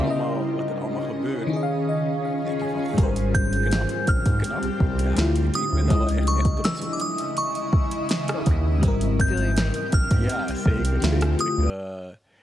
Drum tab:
HH |----------------|xxxxxxxxxx-xxxx-|xxxxxxxxxx-xxxx-|xxxxxxxxxx-xxxx-|
SD |----------------|----o-------o---|----o-------or--|----o-------or--|
BD |----------------|o-o---oo--o-----|o--o------o---o-|o-o---oo--o-----|